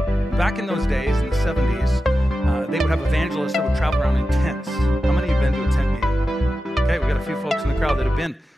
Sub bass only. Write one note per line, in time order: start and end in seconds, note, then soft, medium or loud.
0.07 0.23 G1 loud
0.32 0.47 G1 loud
0.82 0.97 E1 loud
1.07 1.22 A1 loud
1.31 1.46 G1 loud
1.56 1.71 A1 medium
1.81 1.96 B1 medium
2.06 2.29 C2 loud
2.44 2.51 D2 loud
2.80 2.95 D2 loud
3.05 3.20 B1 loud
3.68 3.75 C2 medium
3.79 3.87 A#1 medium
3.92 4.00 B1 medium
4.04 4.19 C2 loud
4.29 4.44 C2 loud
4.78 4.94 B1 medium
5.03 5.18 C2 medium
5.28 5.51 B1 medium
5.66 5.79 C2 medium
5.78 5.93 F#1 medium
6.02 6.26 G1 loud
6.40 6.47 B1 medium
6.77 6.92 B1 medium
7.02 7.17 G1 medium
7.64 7.71 A1 medium
7.76 7.84 F1 medium
7.89 7.96 F#1 medium
8.01 8.16 G1 loud